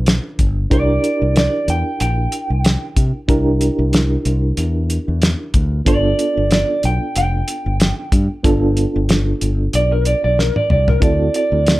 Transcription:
0.00 0.18 B1 medium
0.00 0.67 D4 medium
0.00 0.67 F4 medium
0.00 0.67 A4 medium
0.00 0.68 B4 medium
0.06 snare loud
0.06 closed hi-hat medium
0.39 0.65 G1 medium
0.39 kick medium
0.39 closed hi-hat medium
0.70 0.97 C2 medium
0.70 3.24 D4 medium
0.70 3.25 E4 medium
0.70 3.25 G4 medium
0.70 3.25 A#4 medium
0.70 1.35 D5 medium
0.70 kick loud
0.70 closed hi-hat medium
1.04 closed hi-hat medium
1.22 1.47 C2 medium
1.36 1.68 D5 medium
1.36 snare loud
1.36 closed hi-hat medium
1.68 1.82 E2 medium
1.68 2.00 G5 medium
1.68 closed hi-hat medium
2.00 2.26 A#1 medium
2.00 3.90 G5 medium
2.00 closed hi-hat medium
2.32 closed hi-hat medium
2.50 2.76 C2 medium
2.65 snare loud
2.65 closed hi-hat medium
2.96 3.11 C3 medium
2.96 kick medium
2.96 closed hi-hat medium
3.28 3.68 C2 loud
3.28 5.82 D4 medium
3.28 5.83 E4 medium
3.28 5.83 G4 medium
3.28 5.83 A#4 medium
3.28 kick loud
3.28 closed hi-hat medium
3.61 closed hi-hat medium
3.79 4.16 C2 medium
3.93 snare loud
3.93 closed hi-hat medium
4.25 4.51 C2 medium
4.25 closed hi-hat medium
4.57 4.97 E2 medium
4.57 closed hi-hat medium
4.90 closed hi-hat medium
5.08 5.34 E2 medium
5.22 snare loud
5.22 closed hi-hat medium
5.54 5.80 D2 medium
5.54 kick medium
5.54 closed hi-hat medium
5.85 6.12 G1 loud
5.85 8.40 B3 medium
5.85 8.40 D4 medium
5.85 8.40 F4 medium
5.85 8.40 A4 medium
5.85 6.50 D5 medium
5.85 kick loud
5.85 closed hi-hat medium
6.19 closed hi-hat medium
6.37 6.63 G1 medium
6.51 6.83 D5 medium
6.51 snare loud
6.51 closed hi-hat medium
6.83 6.98 B1 medium
6.83 7.16 G5 medium
6.83 closed hi-hat medium
7.16 7.42 F1 medium
7.16 9.06 G5 medium
7.16 closed hi-hat medium
7.48 closed hi-hat medium
7.66 7.91 G1 medium
7.80 snare loud
7.80 closed hi-hat medium
8.12 8.27 G2 medium
8.12 kick medium
8.12 closed hi-hat medium
8.43 8.84 G1 loud
8.43 10.97 B3 medium
8.43 10.98 D4 medium
8.43 10.98 F4 medium
8.43 10.98 A4 medium
8.43 kick loud
8.43 closed hi-hat medium
8.77 closed hi-hat medium
8.96 9.32 G1 loud
9.09 snare loud
9.09 closed hi-hat medium
9.41 9.67 G1 medium
9.41 closed hi-hat medium
9.73 10.13 B1 medium
9.73 9.92 D5 medium
9.73 closed hi-hat medium
9.92 10.06 A#4 medium
10.05 10.23 D5 medium
10.05 closed hi-hat medium
10.24 10.49 B1 medium
10.24 10.38 D5 medium
10.39 10.56 A#4 medium
10.39 snare medium
10.56 10.70 D5 medium
10.56 high tom medium
10.70 10.96 C2 medium
10.70 10.88 D5 medium
10.70 mid tom medium
10.88 11.02 A#4 medium
10.88 floor tom medium
11.00 11.28 D2 loud
11.00 11.79 C4 medium
11.00 11.79 E4 medium
11.00 11.79 F#4 medium
11.00 11.79 A4 medium
11.00 11.34 D5 medium
11.00 kick loud
11.00 closed hi-hat medium
11.34 11.79 D5 medium
11.34 closed hi-hat medium
11.52 11.77 D2 medium
11.66 snare loud
11.66 closed hi-hat medium

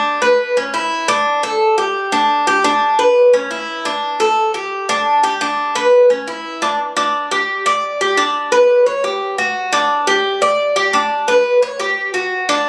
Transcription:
0.00 0.21 D4 medium
0.22 0.56 B4 medium
0.57 0.74 C#4 medium
0.74 1.08 E4 medium
1.08 1.42 D4 medium
1.43 1.77 A4 medium
1.78 2.11 G4 medium
2.12 2.46 D4 medium
2.47 2.64 G4 medium
2.64 2.98 D4 medium
2.99 3.32 B4 medium
3.34 3.50 C#4 medium
3.51 3.84 E4 medium
3.85 4.19 D4 medium
4.20 4.54 A4 medium
4.54 4.88 G4 medium
4.89 5.23 D4 medium
5.24 5.40 G4 medium
5.41 5.75 D4 medium
5.75 6.09 B4 medium
6.10 6.27 C#4 medium
6.28 6.61 E4 medium
6.62 6.79 D4 medium
6.97 7.30 D4 loud
7.31 7.65 G4 medium
7.66 7.99 D5 medium
8.01 8.17 G4 medium
8.17 8.51 D4 medium
8.52 8.86 B4 medium
8.86 9.03 C#5 medium
9.04 9.37 G4 medium
9.38 9.72 F#4 medium
9.73 10.06 D4 loud
10.07 10.41 G4 medium
10.42 10.75 D5 medium
10.76 10.93 G4 medium
10.93 11.27 D4 medium
11.28 11.62 B4 medium
11.62 11.79 C#5 medium
11.80 12.13 G4 medium
12.14 12.48 F#4 medium
12.49 12.68 D4 loud

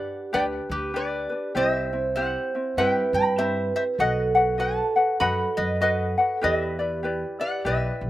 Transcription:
0.00 0.32 D4 medium
0.00 0.33 G4 medium
0.00 1.62 G4 medium
0.00 0.33 B4 medium
0.00 0.30 D5 medium
0.00 0.33 F#5 medium
0.33 0.57 D2 medium
0.33 0.93 D4 medium
0.33 0.93 G4 medium
0.33 0.95 B4 medium
0.33 0.44 D5 medium
0.33 0.43 G5 medium
0.70 1.25 D2 medium
0.70 0.94 G4 medium
0.70 0.95 B4 medium
0.94 1.30 D4 medium
0.94 1.29 G4 medium
0.94 1.28 B4 medium
0.94 1.52 B4 medium
0.94 1.56 D5 medium
1.30 1.55 D4 soft
1.30 1.54 B4 soft
1.55 2.35 C2 medium
1.55 1.92 C4 medium
1.55 1.92 E4 medium
1.55 1.91 G4 medium
1.55 2.81 C5 loud
1.55 2.13 C5 medium
1.55 2.19 E5 loud
1.93 2.16 C4 soft
1.93 2.17 E4 soft
2.16 2.53 C4 soft
2.16 2.53 E4 medium
2.16 2.53 G4 medium
2.16 2.74 C5 medium
2.16 2.78 F#5 medium
2.55 2.77 C4 soft
2.55 2.78 E4 soft
2.77 3.01 G2 medium
2.77 3.37 C4 medium
2.77 3.38 E4 medium
2.77 3.37 G4 medium
2.77 3.95 B4 loud
2.77 3.42 B4 medium
2.77 3.11 E5 medium
2.77 3.14 G5 loud
3.13 3.69 G2 medium
3.13 3.37 G5 medium
3.13 3.39 B5 medium
3.38 3.99 C4 medium
3.38 4.00 E4 medium
3.38 3.99 G4 medium
3.38 3.72 C5 medium
3.38 3.75 E5 medium
3.76 3.83 C5 medium
3.76 3.82 E5 medium
3.98 4.78 B1 medium
3.98 4.36 F#4 medium
3.98 6.36 A4 loud
3.98 4.35 B4 medium
3.98 4.36 D#5 medium
3.98 4.57 D#5 medium
3.98 4.34 F#5 medium
3.98 4.59 F#5 medium
4.35 4.58 F#4 soft
4.35 4.58 B4 soft
4.35 4.59 F#5 medium
4.58 4.96 F#4 medium
4.58 4.95 B4 medium
4.58 4.95 D#5 medium
4.58 4.95 F#5 medium
4.58 5.17 F#5 medium
4.58 5.20 A5 medium
4.96 5.19 F#4 soft
4.96 5.20 B4 soft
4.96 5.20 F#5 soft
5.20 5.44 F#2 medium
5.20 5.80 F#4 medium
5.20 5.82 B4 medium
5.20 5.80 D#5 medium
5.20 5.81 F#5 medium
5.20 5.55 F#5 medium
5.20 5.58 B5 loud
5.57 6.13 F#2 medium
5.57 5.81 B4 medium
5.57 5.80 D#5 medium
5.81 6.18 F#4 medium
5.81 6.18 B4 medium
5.81 6.40 B4 medium
5.81 6.18 D#5 medium
5.81 6.43 D#5 medium
5.81 6.16 F#5 medium
6.18 6.42 F#4 soft
6.18 6.41 B4 soft
6.18 6.42 F#5 soft
6.38 6.79 G4 medium
6.38 6.43 A4 medium
6.42 7.23 E2 medium
6.42 6.79 E4 medium
6.42 8.09 G4 medium
6.42 6.78 B4 medium
6.42 7.37 B4 medium
6.42 6.78 D5 medium
6.42 6.55 D#5 medium
6.55 7.41 E5 medium
6.79 7.03 E4 soft
6.79 7.02 B4 soft
6.79 7.04 D5 medium
7.03 7.40 E4 medium
7.03 7.40 G4 medium
7.03 7.39 B4 medium
7.03 7.38 D5 medium
7.40 7.64 E4 soft
7.40 7.64 B4 soft
7.40 7.65 D5 soft
7.40 7.64 D5 medium
7.40 7.66 F#5 medium
7.65 7.88 B1 medium
7.65 8.09 E4 medium
7.65 8.09 G4 medium
7.65 8.09 B4 medium
7.65 8.09 D5 medium
7.65 8.09 E5 medium
8.01 8.09 B1 medium

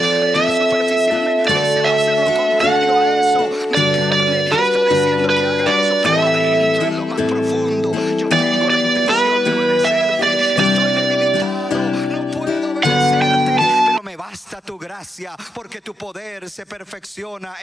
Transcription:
0.00 0.34 F3 medium
0.00 0.35 C4 medium
0.00 0.34 F4 medium
0.00 0.33 A4 medium
0.00 0.37 D5 medium
0.34 1.12 F3 medium
0.34 1.11 C4 medium
0.34 1.10 F4 medium
0.34 1.09 A4 medium
0.34 1.45 E5 medium
1.11 1.49 C4 soft
1.11 1.49 F4 medium
1.11 1.49 A4 medium
1.48 2.26 D3 medium
1.48 2.24 A3 medium
1.48 2.25 D4 medium
1.48 2.26 F#4 medium
1.48 2.26 A4 medium
1.48 1.88 D5 medium
1.84 2.60 E5 medium
2.25 2.63 A3 medium
2.25 2.63 D4 medium
2.25 2.62 F#4 medium
2.25 2.61 A4 medium
2.61 3.40 D3 medium
2.61 3.40 A3 medium
2.61 3.40 D4 medium
2.61 3.39 F#4 medium
2.61 3.37 A4 medium
2.61 3.44 F#5 medium
3.39 3.76 D4 soft
3.39 3.76 F#4 soft
3.39 3.77 A4 medium
3.75 4.53 G2 medium
3.75 4.53 D3 medium
3.75 4.52 G3 medium
3.75 4.52 D4 medium
3.75 4.52 F#4 medium
3.75 4.53 B4 medium
3.75 4.11 D5 medium
4.12 4.53 D5 medium
4.52 4.89 G3 medium
4.52 4.90 D4 medium
4.52 4.89 F#4 medium
4.52 5.24 B4 medium
4.52 4.88 B4 medium
4.90 5.67 G2 medium
4.90 5.67 D3 medium
4.90 5.67 G3 medium
4.90 5.66 D4 medium
4.90 5.65 F#4 medium
4.90 5.65 B4 medium
5.30 5.69 B4 medium
5.66 6.04 G3 soft
5.66 6.05 D4 soft
5.66 6.04 F#4 medium
5.66 6.04 B4 medium
5.66 6.02 D5 medium
6.04 6.80 A2 medium
6.04 7.18 E3 medium
6.04 6.80 G3 medium
6.04 6.79 C4 medium
6.04 6.81 E4 medium
6.04 6.81 A4 medium
6.04 6.87 E5 medium
6.80 7.18 G3 medium
6.80 7.17 C4 medium
6.80 7.17 E4 medium
6.80 7.16 A4 medium
7.17 7.94 A2 medium
7.17 8.30 E3 medium
7.17 7.93 G3 medium
7.17 7.93 C4 medium
7.17 7.93 E4 medium
7.17 7.92 A4 medium
7.93 8.29 G3 medium
7.93 8.30 C4 medium
7.93 8.30 E4 medium
7.93 8.31 A4 medium
8.30 9.46 E3 medium
8.30 9.06 G3 medium
8.30 9.06 B3 medium
8.30 9.08 E4 medium
8.30 9.08 G4 medium
8.30 8.69 D5 medium
8.70 9.09 D5 medium
9.06 9.45 G3 medium
9.06 9.45 B3 medium
9.06 9.45 E4 medium
9.06 9.44 G4 medium
9.06 9.86 B4 medium
9.45 10.21 E3 medium
9.45 10.57 G3 medium
9.45 10.20 B3 medium
9.45 10.20 E4 medium
9.45 10.19 G4 medium
9.85 10.19 E5 loud
10.19 10.57 B3 soft
10.19 10.57 E4 soft
10.19 10.57 G4 medium
10.19 10.58 D5 medium
10.57 11.33 C3 medium
10.57 11.33 G3 medium
10.57 11.35 D4 medium
10.57 11.34 E4 medium
10.57 11.36 G4 medium
10.57 11.40 D5 medium
11.34 11.70 G3 medium
11.34 11.70 D4 medium
11.34 11.70 E4 medium
11.34 11.69 G4 medium
11.71 12.47 C3 medium
11.71 12.85 G3 medium
11.71 12.47 D4 medium
11.71 12.46 E4 medium
11.71 12.46 G4 medium
12.47 12.84 D4 soft
12.47 12.85 E4 medium
12.47 12.85 G4 medium
12.83 13.60 G2 medium
12.83 13.60 D3 medium
12.83 13.59 F#3 medium
12.83 13.60 B3 medium
12.83 13.61 D4 medium
12.83 13.60 B4 medium
12.83 13.19 F#5 loud
13.22 13.58 G5 medium
13.59 13.98 F#3 medium
13.59 13.97 B3 medium
13.59 13.97 D4 medium
13.59 13.98 A5 loud
13.63 13.97 B4 medium

